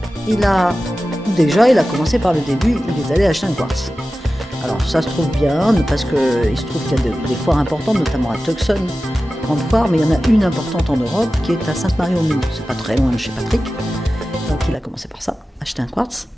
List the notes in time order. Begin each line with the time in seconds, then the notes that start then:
Already playing: A#3 D6
0.03 A#3, muted clean electric guitar stroke, clap, cabasa
0.15 A#2 D4, muted clean electric guitar stroke, open hi-hat
0.30 A#2 F3 A#3 D4 F4 A5, closed hi-hat, cabasa
0.42 A#1 D4, kick, clap, closed hi-hat, ride, cabasa
0.57 A#3, muted clean electric guitar stroke, closed hi-hat, cabasa, high woodblock
0.70 A#2 F3 A3 A#3 D4 C5, muted clean electric guitar stroke, open hi-hat
0.85 A#2 A#3, muted clean electric guitar stroke, closed hi-hat, cabasa
0.97 A3, closed hi-hat, ride, cabasa
1.12 A#3, muted clean electric guitar stroke, closed hi-hat, cabasa
1.24 F3 A3 A#3 D4 A5, muted clean electric guitar stroke, open hi-hat
1.40 D4, closed hi-hat, cabasa
1.52 A3 F4 A4 A#4 D5, snare, clap, closed hi-hat, ride, cabasa
1.66 D4, snare, closed hi-hat, cabasa
1.79 D4, snare, open hi-hat
1.94 D4, muted clean electric guitar stroke, snare, closed hi-hat, cabasa, high woodblock
2.06 C2 A#3 E5 C6, muted clean electric guitar stroke, kick, closed hi-hat, ride, crash, cabasa
2.22 C4, muted clean electric guitar stroke, cabasa
2.34 C3 E4, muted clean electric guitar stroke, open hi-hat
2.49 C3 E3 A#3 C4 G4, closed hi-hat, cabasa
2.61 C2 E4, kick, clap, closed hi-hat, ride, cabasa
2.76 C4, muted clean electric guitar stroke, cabasa, high woodblock
2.88 C3 E3 A#3 C4 G4, muted clean electric guitar stroke, open hi-hat
3.04 C3 C4, muted clean electric guitar stroke, closed hi-hat, cabasa
3.16 C2 A#3, kick, closed hi-hat, ride, cabasa
3.31 C4, muted clean electric guitar stroke, closed hi-hat, cabasa
3.43 C3 E4, muted clean electric guitar stroke, open hi-hat
3.58 C3 E3 A#3 C4 G4, closed hi-hat, cabasa, high woodblock
3.70 C2 E4 G4 A#4 C5, kick, clap, closed hi-hat, ride, cabasa
3.85 C4, closed hi-hat, cabasa
3.98 C3 A#3, open hi-hat, high woodblock
4.13 C4, muted clean electric guitar stroke, closed hi-hat, cabasa
4.25 C2 A#3, muted clean electric guitar stroke, kick, closed hi-hat, ride, cabasa
4.40 C4, muted clean electric guitar stroke, clap, cabasa
4.52 C3 E4, muted clean electric guitar stroke, open hi-hat
4.67 C3 E3 A#3 C4 G4, closed hi-hat, cabasa
4.80 C2 E4, kick, clap, closed hi-hat, ride, cabasa
4.95 C4, muted clean electric guitar stroke, cabasa, high woodblock
5.07 C3 E3 A#3 C4 A#4 C5, muted clean electric guitar stroke, open hi-hat
5.22 C3 C4, muted clean electric guitar stroke, closed hi-hat, cabasa
5.33 C2 A#3 D5, kick, closed hi-hat, ride, cabasa
5.49 C4 E5, muted clean electric guitar stroke, closed hi-hat, cabasa
5.61 C3 E3 A#3 C4 E4 G4, muted clean electric guitar stroke, open hi-hat
5.77 C3 G4 G5, kick, closed hi-hat, cabasa
5.88 C2 E4 G4 A#4 C5 A5, kick, clap, closed hi-hat, ride, cabasa
6.03 C4, closed hi-hat, cabasa
6.16 C3 A#3 A#5, open hi-hat
6.30 C4, muted clean electric guitar stroke, closed hi-hat, cabasa
6.43 C2 A#3, muted clean electric guitar stroke, kick, closed hi-hat, ride, cabasa
6.58 C4, muted clean electric guitar stroke, cabasa
6.70 C3 E4, muted clean electric guitar stroke, open hi-hat
6.85 C3 E3 A#3 C4 G4, closed hi-hat, cabasa
6.97 C2 E4, kick, clap, closed hi-hat, ride, cabasa
7.12 C4, muted clean electric guitar stroke, cabasa, high woodblock
7.24 C3 E3 A#3 C4 G4, muted clean electric guitar stroke, open hi-hat
7.39 C3 C4, muted clean electric guitar stroke, closed hi-hat, cabasa
7.52 C2 A#3, kick, closed hi-hat, ride, cabasa
7.66 C4, muted clean electric guitar stroke, closed hi-hat, cabasa
7.79 C3 E4, muted clean electric guitar stroke, open hi-hat
7.94 C3 E3 A#3 C4 G4, closed hi-hat, cabasa, high woodblock
8.06 C2 E4 G4 A#4 C5, kick, clap, closed hi-hat, ride, cabasa
8.21 C4, closed hi-hat, cabasa
8.33 C3 A#3, open hi-hat, high woodblock
8.49 C4, muted clean electric guitar stroke, closed hi-hat, cabasa
8.61 C2 A#3, muted clean electric guitar stroke, kick, closed hi-hat, ride, cabasa
8.76 C4, muted clean electric guitar stroke, clap, closed hi-hat, cabasa
8.88 C3 E4, muted clean electric guitar stroke, open hi-hat
9.03 C3 E3 A#3 C4 G4, closed hi-hat, cabasa
9.15 C2 E4, kick, clap, closed hi-hat, ride, cabasa
9.30 C4, muted clean electric guitar stroke, cabasa, high woodblock
9.42 C3 E3 A#3 C4 A#4, muted clean electric guitar stroke, open hi-hat
9.58 C3 C4, muted clean electric guitar stroke, closed hi-hat, cabasa
9.70 C2 A#3, kick, closed hi-hat, ride, cabasa
9.85 C4, muted clean electric guitar stroke, closed hi-hat, cabasa
9.97 C3 E3 A#3 C4 E4, muted clean electric guitar stroke, open hi-hat
10.11 C3 E3 A#3 C4 E4, kick, cabasa
10.24 C2 A#3 E4 G4 A#4 C5, kick, clap, closed hi-hat, ride, cabasa
10.39 A#4, closed hi-hat, cabasa
10.52 C3 E5, open hi-hat
10.67 E4, muted clean electric guitar stroke, closed hi-hat, cabasa
10.79 A1 A3 A4 G5, muted clean electric guitar stroke, kick, closed hi-hat, ride, cabasa
10.94 C4, muted clean electric guitar stroke, cabasa
11.06 A2 C5, muted clean electric guitar stroke, open hi-hat
11.21 A2 E3 A3 C4 G4, closed hi-hat, cabasa
11.34 A1 E4, kick, clap, closed hi-hat, ride, cabasa
11.48 C4, muted clean electric guitar stroke, cabasa, high woodblock
11.60 A2 E3 A3 C4 G4, muted clean electric guitar stroke, open hi-hat
11.76 A2 C4, muted clean electric guitar stroke, closed hi-hat, cabasa
11.88 A1 A3, kick, closed hi-hat, ride, cabasa
12.03 C4, muted clean electric guitar stroke, closed hi-hat, cabasa
12.15 A2 C5, muted clean electric guitar stroke, open hi-hat
12.30 A2 E3 A3 C4 G4, closed hi-hat, cabasa, high woodblock
12.42 A1 E4 G4 A4 C5, kick, clap, closed hi-hat, ride, cabasa
12.58 C4, closed hi-hat, cabasa
12.70 A2 A3, open hi-hat, high woodblock
12.85 C4, muted clean electric guitar stroke, closed hi-hat, cabasa
12.97 A1 A3, muted clean electric guitar stroke, kick, closed hi-hat, ride, cabasa
13.12 C4, muted clean electric guitar stroke, clap, cabasa
13.24 A2 C5, muted clean electric guitar stroke, open hi-hat
13.39 A2 E3 A3 C4 G4, closed hi-hat, cabasa
13.51 A1 E4, kick, clap, closed hi-hat, ride, cabasa
13.66 C4, muted clean electric guitar stroke, cabasa, high woodblock
13.79 A2 E3 A3 C4 C5, muted clean electric guitar stroke, open hi-hat
13.94 A2 C4, muted clean electric guitar stroke, closed hi-hat, cabasa
14.05 A1 A3, kick, closed hi-hat, ride, cabasa
14.21 C4, muted clean electric guitar stroke, closed hi-hat, cabasa
14.33 A2 E3 A3 C4 G4 C5, muted clean electric guitar stroke, open hi-hat
14.48 A2 G4, kick, closed hi-hat, cabasa
14.61 A1 E4 G4 A4 C5 E5, kick, clap, closed hi-hat, ride, cabasa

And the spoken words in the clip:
Il a déjà, il a commencé par le début. Il est allé acheter un quartz. Alors ça se trouve bien parce que il se trouve qu'il y a de- des foires importantes, notamment à Tucson, de grandes foires, mais il y en a une importante en Europe qui est à Sainte-Marie-aux-Mines. C'est pas très loin de chez Patrick. Donc il a commencé par ça, acheter un quartz.